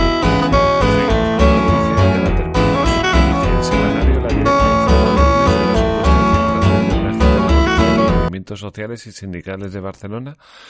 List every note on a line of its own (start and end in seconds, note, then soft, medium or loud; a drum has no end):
0.00 0.20 E2 medium
0.00 0.49 E2 medium
0.00 0.20 B2 medium
0.00 0.25 E4 loud
0.22 0.37 G#1 medium
0.22 0.49 E2 medium
0.22 0.49 C#3 medium
0.22 0.39 E3 loud
0.22 0.40 G#3 medium
0.22 0.40 B3 medium
0.22 0.40 B3 loud
0.22 0.40 E4 medium
0.41 0.46 B3 medium
0.41 0.52 B3 soft
0.41 0.51 E4 medium
0.51 0.66 A1 medium
0.51 0.78 E2 medium
0.51 0.78 B2 medium
0.51 1.08 B2 medium
0.51 0.82 C#4 loud
0.69 muted upright bass stroke medium
0.80 0.95 G#1 medium
0.80 1.07 E2 medium
0.80 1.07 C#3 medium
0.80 0.98 E3 medium
0.80 0.98 G#3 medium
0.80 1.10 B3 loud
0.80 0.98 B3 medium
0.80 0.98 E4 loud
0.98 1.10 B3 medium
0.98 1.09 E4 medium
0.98 muted upright bass stroke medium
1.09 1.25 A1 medium
1.09 1.36 A2 medium
1.09 1.66 A2 medium
1.09 1.36 E3 loud
1.09 1.40 A3 loud
1.28 muted upright bass stroke medium
1.38 1.54 C#2 medium
1.38 1.65 A2 medium
1.38 1.56 E3 medium
1.38 1.65 F#3 loud
1.38 1.56 A3 loud
1.38 2.15 C#4 medium
1.38 1.57 C#4 loud
1.38 1.56 E4 loud
1.57 1.68 C#4 medium
1.57 1.67 E4 medium
1.67 1.83 E2 medium
1.67 2.24 E2 medium
1.67 1.94 A2 medium
1.67 1.95 E3 medium
1.86 muted upright bass stroke medium
1.97 2.12 F#2 medium
1.97 2.24 A2 medium
1.97 2.14 E3 medium
1.97 2.24 F#3 medium
1.97 2.14 A3 medium
1.97 2.15 C#4 loud
1.97 2.13 E4 medium
2.14 2.26 C#4 medium
2.14 2.25 E4 medium
2.14 muted upright bass stroke medium
2.25 2.41 E1 loud
2.25 2.82 E2 medium
2.25 2.53 E2 medium
2.25 2.53 B2 medium
2.44 muted upright bass stroke medium
2.54 2.70 G#1 medium
2.54 2.82 E2 loud
2.54 2.82 C#3 loud
2.54 2.72 E3 loud
2.54 2.72 G#3 medium
2.54 2.76 B3 medium
2.54 2.73 B3 medium
2.54 2.72 E4 loud
2.73 2.84 B3 soft
2.73 2.85 C#4 medium
2.73 2.84 E4 medium
2.84 2.99 A1 loud
2.84 3.11 E2 medium
2.84 3.11 B2 medium
2.84 3.41 B2 medium
2.84 3.02 E4 loud
3.02 3.14 F#4 loud
3.02 muted upright bass stroke medium
3.13 3.28 B1 medium
3.13 3.40 E2 medium
3.13 3.40 C#3 medium
3.13 3.30 E3 medium
3.13 3.30 G#3 medium
3.13 3.31 B3 medium
3.13 3.26 E4 loud
3.13 3.30 E4 loud
3.26 3.34 E4 medium
3.31 3.42 B3 soft
3.31 3.46 C#4 medium
3.31 3.42 E4 medium
3.42 3.58 E1 medium
3.42 3.69 E2 medium
3.42 3.98 E2 medium
3.42 3.69 B2 loud
3.42 3.90 B3 medium
3.61 muted upright bass stroke medium
3.71 3.86 G#1 medium
3.71 3.98 E2 medium
3.71 3.98 C#3 loud
3.71 3.88 E3 medium
3.71 3.88 G#3 medium
3.71 3.89 B3 medium
3.71 3.88 E4 medium
3.89 4.00 B3 soft
3.89 4.00 E4 medium
3.89 muted upright bass stroke medium
4.00 4.16 B1 medium
4.00 4.27 E2 medium
4.00 4.29 F#2 medium
4.00 4.27 B2 loud
4.19 muted upright bass stroke medium
4.29 4.45 G#1 medium
4.29 4.56 E2 medium
4.29 4.57 G#2 medium
4.29 4.56 C#3 loud
4.45 4.88 C#4 loud
4.45 muted upright bass stroke medium
4.59 4.74 A1 loud
4.59 4.85 A2 medium
4.59 5.15 A2 medium
4.59 4.85 E3 loud
4.77 muted upright bass stroke medium
4.86 5.03 C#2 medium
4.86 5.14 A2 medium
4.86 5.05 E3 loud
4.86 5.14 F#3 loud
4.86 5.05 A3 medium
4.86 5.04 B3 loud
4.86 5.06 C#4 medium
4.86 5.05 E4 loud
5.05 5.17 B3 loud
5.05 5.17 C#4 soft
5.05 5.16 E4 medium
5.05 muted upright bass stroke medium
5.16 5.32 C#2 loud
5.16 5.73 E2 medium
5.16 5.43 A2 medium
5.16 5.44 E3 medium
5.16 5.48 C#4 loud
5.46 5.61 E2 medium
5.46 5.72 A2 medium
5.46 5.63 E3 medium
5.46 5.72 F#3 loud
5.46 5.63 A3 medium
5.46 5.76 B3 loud
5.46 5.64 C#4 medium
5.46 5.62 E4 medium
5.63 5.75 C#4 soft
5.63 5.74 E4 medium
5.63 muted upright bass stroke medium
5.75 5.90 A1 medium
5.75 6.01 A2 medium
5.75 6.31 A2 medium
5.75 6.01 E3 medium
5.75 6.05 A3 medium
5.93 muted upright bass stroke medium
6.04 6.19 C#2 medium
6.04 6.31 A2 medium
6.04 6.21 E3 loud
6.04 6.31 F#3 loud
6.04 6.21 A3 medium
6.04 6.80 C#4 loud
6.04 6.22 C#4 medium
6.04 6.20 E4 loud
6.21 6.33 C#4 soft
6.21 6.32 E4 medium
6.32 6.48 E2 medium
6.32 6.89 E2 medium
6.32 6.60 A2 medium
6.32 6.60 E3 loud
6.50 muted upright bass stroke medium
6.62 6.77 F#2 medium
6.62 6.89 A2 medium
6.62 6.79 E3 medium
6.62 6.89 F#3 loud
6.62 6.79 A3 medium
6.62 6.79 C#4 loud
6.62 6.79 E4 medium
6.80 6.92 C#4 medium
6.80 6.91 E4 medium
6.80 muted upright bass stroke medium
6.90 7.06 A1 loud
6.90 7.46 A2 medium
6.90 7.18 A2 medium
6.90 7.18 E3 loud
7.09 muted upright bass stroke medium
7.19 7.35 C#2 medium
7.19 7.47 A2 medium
7.19 7.37 E3 loud
7.19 7.47 F#3 loud
7.19 7.37 A3 loud
7.19 7.39 B3 medium
7.19 7.38 C#4 medium
7.19 7.36 E4 medium
7.37 7.50 C#4 medium
7.37 7.49 C#4 soft
7.37 7.48 E4 medium
7.48 7.64 C#2 loud
7.48 8.05 E2 medium
7.48 7.75 A2 medium
7.48 7.75 E3 medium
7.48 7.68 E4 loud
7.67 7.80 F#4 loud
7.77 7.92 D#2 medium
7.77 8.05 A2 medium
7.77 7.95 E3 medium
7.77 8.05 F#3 medium
7.77 7.96 A3 medium
7.77 7.96 C#4 medium
7.77 7.96 E4 loud
7.77 7.94 E4 medium
7.95 8.10 C#4 medium
7.95 8.07 C#4 soft
7.95 8.06 E4 medium
7.95 muted upright bass stroke medium
8.06 8.22 E1 medium
8.06 8.28 E2 medium
8.06 8.28 B2 loud
8.06 8.28 B3 medium
8.25 muted upright bass stroke medium